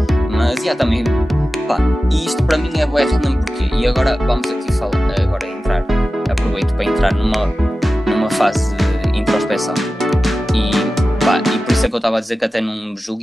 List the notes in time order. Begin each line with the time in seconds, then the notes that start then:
Already playing: E4
0.08 D2 D3 A3 D4 E4 F#4, kick
0.33 D2 A3 D4 E4 F#4
0.57 A3 D4 E4 F#4, finger snap
0.81 E2 A3 D4 E4 F#4, kick
1.05 A3 D4 E4 F#4, kick
1.18 D2
1.29 D3 A3 D4 E4 F#4, kick
1.54 A3 D4 E4 F#4, finger snap
1.78 B1 A3 B3 D4 F#4 A4
2.02 B1
2.26 B3 D4 F#4 A4
2.39 B2, kick
2.50 B1 B3 D4 F#4 B4, finger snap
2.74 B3 D4 F#4 B4, kick
2.99 B3 D4 F#4 A4
3.11 B1
3.23 B3 D4 F#4 A4, kick
3.36 D2
3.47 B3 D4 F#4 A4, finger snap
3.59 B1
3.71 E1 B3 D4 F#4 A4
3.84 F1
3.95 F#1 A3 C#4 F#4 A4, kick
4.20 F#1 A3 C#4 F#4 A4
4.44 A3 C#4 F#4 A4, finger snap
4.68 A1 A3 C#4 F#4 A4, kick
4.92 A3 C#4 F#4 A4, kick
5.05 F#1
5.16 F#2 A3 C#4 F#4 A4, kick
5.41 A3 C#4 F#4 A4, finger snap
5.65 D#1 A3 C#4 F#4 A4
5.89 E1 E3 G#3 B3 E4 G#4 B4
6.13 G#3 B3 E4 G#4
6.26 E2, kick
6.37 G#1 G#3 B3 E4 G#4, finger snap
6.62 G#3 B3 E4 G#4, kick
6.86 G#3 B3 E4 G#4
6.98 E1
7.10 G#3 B3 E4 G#4, kick
7.22 E1
7.34 G#1 G#3 B3 E4 G#4, finger snap
7.58 C#2 G#3 B3 E4 G#4
7.82 D2 D3 A3 D4 E4 F#4 E5, kick, snare, riser
8.06 A3 D4 E4 F#4
8.31 A3 D4 E4 F#4, snare
8.55 A3 D4 E4 A4, kick
8.79 A3 D4 E4 A4, kick, snare
9.03 A3 D4 E4 F#4, kick
9.27 A3 D4 E4 G#4, snare
9.52 B2 F#3 B3 D4 F#4 A4 D5
9.76 snare, closed hi-hat
10.00 B3 D4 F#4 A4, closed hi-hat
10.13 kick
10.24 B3 D4 F#4 A4, snare, closed hi-hat
10.48 B3 D4 F#4 A4, kick, closed hi-hat
10.73 B3 D4 F#4 A4, snare, closed hi-hat
10.97 B3 D4 F#4 A4, kick, closed hi-hat
11.21 B3 D4 F#4 A4, snare, closed hi-hat
11.45 B3 D4 F#4 A4, snare, closed hi-hat
11.69 F#2 F#3 A3 C#4 F#4 A4 C#5, kick, snare, closed hi-hat